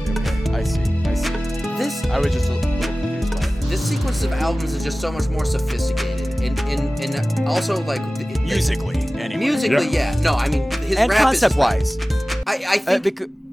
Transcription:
Already playing: D3 F3 A3 D4 A4 B4 D5 A5 D6
0.06 D1 A3, closed hi-hat
0.16 cross-stick, closed hi-hat
0.26 D1 A4, kick, clap, open hi-hat
0.46 E1 G#2 B2 E3 E4 B4 E5 G#5 E6, kick, closed hi-hat
0.66 E1 E3, kick, closed hi-hat
0.75 kick
0.85 E2 G#3, closed hi-hat
1.05 E1 B3 D4, kick
1.24 E4 B4, clap, closed hi-hat
1.35 cross-stick
1.44 B3, closed hi-hat
1.49 closed hi-hat
1.54 closed hi-hat
1.59 closed hi-hat
1.64 G#3 G#4, closed hi-hat
1.84 closed hi-hat
2.04 E1 B2 B4, kick, closed hi-hat
2.23 E2 E3, kick, closed hi-hat
2.33 kick
2.43 G#3, closed hi-hat
2.62 E1 B3 D4, kick, closed hi-hat
2.82 E4 B4, clap, closed hi-hat
3.02 B2 B3 E4
3.22 E1 G#3 B3, closed hi-hat
3.27 closed hi-hat
3.32 cross-stick, closed hi-hat
3.37 closed hi-hat
3.42 E1, kick, clap, open hi-hat
3.61 A1 C3 D4 C5 E5 A5 E6, closed hi-hat, downlifter
3.81 A2 E3, closed hi-hat
3.86 closed hi-hat
3.91 closed hi-hat
3.96 closed hi-hat
4.01 A1 A3, closed hi-hat
4.08 closed hi-hat
4.14 closed hi-hat
4.20 A1 C4, closed hi-hat
4.40 E4 C5, closed hi-hat
4.60 C4, closed hi-hat
4.80 A3 G#4, closed hi-hat
5.00 closed hi-hat
5.19 A1 C3 A4, closed hi-hat
5.39 A1 E3, closed hi-hat
5.49 A1
5.59 A3, closed hi-hat
5.69 clap
5.79 A1 C4 C5, closed hi-hat
5.89 closed hi-hat
5.98 C5, clap, closed hi-hat
6.18 C4, closed hi-hat
6.25 closed hi-hat
6.31 closed hi-hat
6.38 A1 A3, closed hi-hat
6.58 A1 G#4, clap, closed hi-hat
6.77 C3 D4 G#5, closed hi-hat
6.97 E3, closed hi-hat
7.02 closed hi-hat
7.07 closed hi-hat
7.12 closed hi-hat
7.17 A2 A3, closed hi-hat
7.23 closed hi-hat
7.30 closed hi-hat
7.37 C4, closed hi-hat
7.56 E4 C5, clap, closed hi-hat
7.76 C4, closed hi-hat
7.95 A3 G#4, closed hi-hat
8.15 closed hi-hat
8.35 A1 C3 A4, kick, closed hi-hat
8.54 A2 E3, kick, closed hi-hat
8.65 A1, kick
8.75 A3, closed hi-hat
8.85 C3
8.94 A1 C4 D4, kick, closed hi-hat
9.01 closed hi-hat
9.08 closed hi-hat
9.14 E4 C5
9.33 C4 E4
9.54 A3 C4
9.93 A1 D4, kick, closed hi-hat, crash, impact
10.13 A2, kick, closed hi-hat
10.18 closed hi-hat
10.23 closed hi-hat
10.28 closed hi-hat
10.33 A1, closed hi-hat
10.39 closed hi-hat
10.46 closed hi-hat
10.52 A1 C4, kick, closed hi-hat
10.72 E4, clap, closed hi-hat
10.92 closed hi-hat
11.11 G#4, closed hi-hat
11.31 closed hi-hat
11.51 A1 A4, kick, closed hi-hat
11.71 A1, kick, closed hi-hat
11.81 A1, kick
11.91 closed hi-hat
12.00 clap
12.10 A1 C5, kick, closed hi-hat, open hi-hat
12.20 closed hi-hat
12.30 clap, closed hi-hat

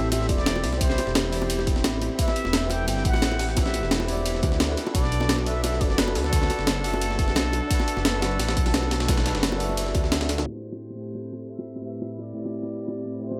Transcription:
Already playing: A1 C4 E4 G4 A4 C5 E5 B5
0.12 E5, closed hi-hat, ride, ride bell, high bongo
0.21 snare
0.29 E1 D5, kick, closed hi-hat, ride, high bongo
0.38 snare
0.46 snare, closed hi-hat, ride, ride bell
0.55 ride, high bongo
0.64 C2, snare, closed hi-hat, open hi-hat
0.73 snare, high bongo
0.78 C4 E4 C5, kick, closed hi-hat, ride, ride bell
0.82 G4 C5
0.90 snare
0.98 closed hi-hat, ride, high bongo
1.07 E1, snare
1.15 snare, closed hi-hat, ride, ride bell, high bongo
1.29 C4 E4, snare, open hi-hat, ride
1.34 G4 D5
1.42 high bongo
1.50 closed hi-hat, ride, ride bell
1.59 snare, high bongo
1.67 kick, closed hi-hat, ride
1.76 snare
1.84 A1, snare, closed hi-hat, ride, ride bell, high bongo
2.02 closed hi-hat, high bongo
2.16 C4 E4 E5, kick, closed hi-hat, ride, ride bell
2.20 G4 B4
2.28 snare, high bongo
2.36 closed hi-hat, ride
2.45 E1, snare, high bongo
2.53 snare, closed hi-hat, ride, ride bell
2.67 C4 E4 G5, closed hi-hat, ride, high bongo
2.72 G4 A4
2.88 G1 G5, closed hi-hat, ride, ride bell, high bongo
2.97 snare
3.05 A1 F#5, kick, closed hi-hat, ride
3.13 snare, high bongo
3.22 snare, closed hi-hat, ride, ride bell
3.31 ride, high bongo
3.39 snare, closed hi-hat, open hi-hat
3.49 snare
3.53 C4 E4 E5, kick, closed hi-hat, ride, ride bell
3.58 G4 B4, high bongo
3.66 snare
3.74 closed hi-hat, ride, high bongo
3.83 E1, snare
3.91 snare, closed hi-hat, ride, ride bell
4.00 high bongo
4.05 C4 E4, open hi-hat, ride
4.10 G4 D5
4.17 high bongo
4.26 closed hi-hat, ride, ride bell
4.35 snare
4.43 D2, kick, closed hi-hat, ride, high bongo
4.52 snare
4.60 snare, closed hi-hat, ride, ride bell, high bongo
4.68 D4 F#4 A4 B4
4.77 D4 F#4 A4, snare, closed hi-hat, ride
4.86 ride, high bongo
4.91 B1 D4 F#4 D5, kick, closed hi-hat, ride, ride bell, high bongo
4.96 A4 B4
5.04 snare
5.12 closed hi-hat, ride
5.20 snare, high bongo
5.29 snare, closed hi-hat, ride, ride bell
5.38 high bongo
5.43 D4 F#4 E5, closed hi-hat, ride
5.48 A4 B4
5.64 E5, closed hi-hat, ride, ride bell, high bongo
5.73 snare
5.81 F#1 D5, kick, closed hi-hat, ride, high bongo
5.90 snare
5.98 B4, snare, closed hi-hat, ride, ride bell
6.07 ride, high bongo
6.15 D2 A4, snare, closed hi-hat, open hi-hat
6.24 snare, high bongo
6.29 D4 F#4, kick, closed hi-hat, ride, ride bell
6.34 A4 B4
6.42 snare
6.50 closed hi-hat, ride, high bongo
6.59 F#1, snare
6.67 snare, closed hi-hat, ride, ride bell, high bongo
6.81 D4 F#4, snare, open hi-hat, ride
6.85 A4 E5
6.94 high bongo
7.02 closed hi-hat, ride, ride bell
7.10 snare, high bongo
7.19 kick, closed hi-hat, ride
7.28 snare
7.36 B1, snare, closed hi-hat, ride, ride bell, high bongo
7.53 B4, closed hi-hat, high bongo
7.67 D4 F#4, kick, closed hi-hat, ride, ride bell
7.72 A4 B4
7.80 snare, high bongo
7.88 closed hi-hat, ride
7.97 F#1, snare, high bongo
8.05 snare, closed hi-hat, ride, ride bell
8.19 D4 F#4, snare, closed hi-hat, ride, high bongo
8.24 A4 B4
8.31 ride
8.39 A1, snare, closed hi-hat, open hi-hat, ride bell, high bongo
8.49 snare, ride
8.57 B1, kick, closed hi-hat, ride
8.66 snare, open hi-hat, high bongo
8.74 snare, closed hi-hat, ride, ride bell
8.82 ride, high bongo
8.91 snare, closed hi-hat, ride
9.00 snare, ride
9.05 D4 F#4, kick, snare, closed hi-hat, ride, ride bell
9.10 A4 B4, high bongo
9.17 snare, ride
9.26 snare, closed hi-hat, ride, high bongo
9.35 F#1, snare, ride
9.43 snare, closed hi-hat, ride, ride bell
9.52 high bongo
9.57 D4 F#4, snare, open hi-hat, ride
9.61 A4 E5
9.69 high bongo
9.77 closed hi-hat, ride, ride bell
9.87 snare
9.95 D2, kick, closed hi-hat, ride, high bongo
10.04 snare
10.12 snare, closed hi-hat, ride, ride bell, high bongo
10.21 snare, ride
10.29 snare, closed hi-hat, ride
10.38 snare, ride, high bongo
10.43 A2 C4 E4 G4 C5 B5, high bongo
10.48 G4 C5
10.72 high bongo
10.90 high bongo
10.95 A2 C4 E4
11.00 G4 A4
11.15 high bongo
11.33 high bongo
11.50 E5
11.59 high bongo
11.67 open hi-hat
11.76 high bongo
11.81 A2 C4 E4 E5
11.86 G4 B4
12.02 high bongo
12.19 D5, high bongo
12.33 A2 C4 E4
12.38 G4 D5
12.45 high bongo
12.63 high bongo
12.88 high bongo
13.05 open hi-hat, high bongo
13.19 A2 C4 E4 C5
13.24 G4 C5
13.31 high bongo

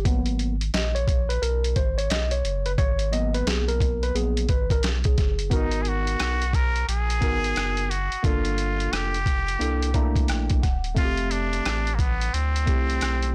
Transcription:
0.05 G#1 F#3 A#3 B3, kick, closed hi-hat
0.26 closed hi-hat
0.39 closed hi-hat
0.61 closed hi-hat
0.74 A#1 D#5, snare, closed hi-hat
0.95 C#5, closed hi-hat
1.08 kick, closed hi-hat
1.29 B4, closed hi-hat
1.42 B1 A#4, closed hi-hat
1.64 closed hi-hat
1.76 G#1 C5, kick, closed hi-hat
1.98 C#5, closed hi-hat
2.10 B1 D#5, snare, closed hi-hat
2.31 C#5, closed hi-hat
2.44 F#1, closed hi-hat
2.66 B4, closed hi-hat
2.78 G#1 C#5, kick, closed hi-hat
2.99 closed hi-hat
3.11 F#3 A#3 B3 D#5, closed hi-hat
3.34 B4, closed hi-hat
3.46 B1 G#4, snare, closed hi-hat
3.68 A#4, closed hi-hat
3.80 kick, closed hi-hat
4.03 B4, closed hi-hat
4.14 A#1 F#3 A#3 B3 G#4, closed hi-hat
4.37 closed hi-hat
4.49 G#1 B4, kick, closed hi-hat
4.70 A#4, kick, closed hi-hat
4.83 B1, snare, closed hi-hat
5.04 G#4, kick, closed hi-hat
5.18 F#1, kick, snare, closed hi-hat
5.39 closed hi-hat
5.50 G#1 B3 D#4 F#4 A#4, kick, closed hi-hat
5.55 D#4
5.71 closed hi-hat
5.82 G#4, closed hi-hat
5.88 F#4
6.07 closed hi-hat
6.20 B1, cross-stick, closed hi-hat
6.42 closed hi-hat
6.53 A#4, kick, closed hi-hat
6.76 closed hi-hat
6.88 A#1 G#4, closed hi-hat
7.10 closed hi-hat
7.21 G#1 B3 D#4 F#4 A#4, kick, closed hi-hat
7.44 closed hi-hat
7.56 F#1, cross-stick, closed hi-hat
7.77 closed hi-hat
7.90 F#4, closed hi-hat
8.12 F#1, closed hi-hat
8.23 G1 A#3 D4 F4 A4, kick, closed hi-hat
8.45 closed hi-hat
8.58 closed hi-hat
8.80 closed hi-hat
8.92 F1 G4, cross-stick, closed hi-hat
9.14 closed hi-hat
9.26 kick, closed hi-hat
9.48 closed hi-hat
9.59 C2 A#3 D4 E4 A4, closed hi-hat
9.82 closed hi-hat
9.94 A3 A#3 D4 E4 A#5, kick, closed hi-hat
10.16 kick, closed hi-hat
10.28 A#1 G5, cross-stick, closed hi-hat
10.50 kick, closed hi-hat
10.63 D1 F#5, kick, cross-stick, closed hi-hat
10.84 closed hi-hat
10.95 F1 A3 C4 F4 E5, kick, closed hi-hat
11.05 G4
11.17 closed hi-hat
11.31 D4, closed hi-hat
11.53 closed hi-hat
11.65 A1, cross-stick, closed hi-hat
11.87 closed hi-hat
11.95 A#3, kick
12.00 B3, closed hi-hat
12.21 closed hi-hat
12.34 D2 C4, closed hi-hat
12.56 closed hi-hat
12.66 C2 A3 C4 E4 G4, kick, closed hi-hat
12.90 closed hi-hat
13.01 B1, cross-stick, closed hi-hat
13.22 closed hi-hat

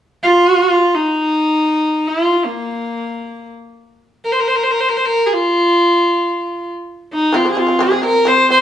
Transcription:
0.23 F4
0.95 D#4
2.07 F4
2.46 A#3
4.25 A#4
4.32 C5
4.40 A#4
4.48 C5
4.56 A#4
4.63 C5
4.71 A#4
4.81 C5
4.89 A#4
4.97 C5
5.05 A#4
5.26 G#4
5.33 F4
7.13 D#4
7.32 F3 C4 F4
7.45 F3 C4
7.51 G#4
7.55 F3 C4 F4
7.67 F3 C4
7.79 F3 C4 G#4
7.90 F3 C4
8.02 F3 C4 A#4
8.25 F3 C4 C5
8.49 F3 C4 C5

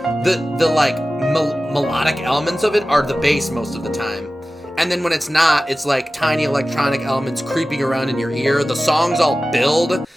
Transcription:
0.04 A#2 F5
0.22 F3
0.37 C#4
0.52 F4
0.65 D#5
0.81 F3
0.95 C#4
1.10 F4
1.22 D#5
1.40 F3
1.54 C#4
1.69 F4
1.83 D#2 C#5
2.00 F#3
2.16 A#3
2.31 D#4
2.46 C5
2.63 F#3
2.80 A#3
2.98 D#4
3.12 E2 A#4
3.32 G3
3.50 A#3
3.68 C#4
3.83 F2 F3 C4 A#4
4.64 A4
5.47 F5
6.21 A#2 D#5
6.39 A#3
6.56 C#4
6.72 F4
6.86 C#5
7.05 A#3
7.21 C#4
7.37 F4
7.51 C5
7.68 A#3
7.84 C#4
8.00 F4
8.10 A#2
8.14 A#4
8.32 D#3
8.46 C4 C#5
8.64 D#3
8.78 D#5
8.96 A#3
9.11 C4 F5
9.28 D#3 G#5
9.43 F#5
9.60 A#3
9.78 C4
9.93 D#3

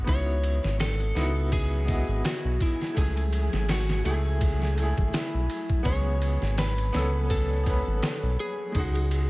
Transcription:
0.04 C#2 F#3 B3 D#4 G#5, kick, ride
0.09 E4 F#4 C#5
0.43 ride
0.64 G#1, snare
0.80 A4, snare, ride
1.00 ride
1.15 C#2 B3 D#4 E4 F#4, snare, ride
1.52 G#4, kick, ride
1.85 B3 E4 D#5, kick, ride
1.92 F#4
2.08 G#1
2.25 F#4, snare, ride
2.44 B1
2.60 E4, kick, ride
2.81 snare
2.94 C#2 A3 E4 G#4, kick, ride
3.01 G#4
3.17 ride
3.33 ride
3.53 G#1, snare
3.69 F#4, snare, open hi-hat
3.89 snare
4.04 C#2 A3 E4 G#4, ride
4.41 kick, ride
4.62 snare
4.75 A3 E4, ride
4.82 G#4
4.98 G#1, kick
5.14 E4, snare, ride
5.34 B1
5.50 ride
5.70 kick
5.83 C#2 B3 C#4 C#5, kick, ride
5.89 G#4
6.22 ride
6.42 G#1, snare
6.58 B4, snare, ride
6.78 ride
6.93 C#2 B3 C#4 A4, snare, ride
7.30 A4, kick, ride
7.63 B3 C#4, kick, ride
7.70 B4
7.87 G#1
8.03 snare, ride
8.23 B1
8.40 G#4
8.72 C#2 G#3 D#4, kick, ride
8.79 F#4
8.95 ride
9.11 ride

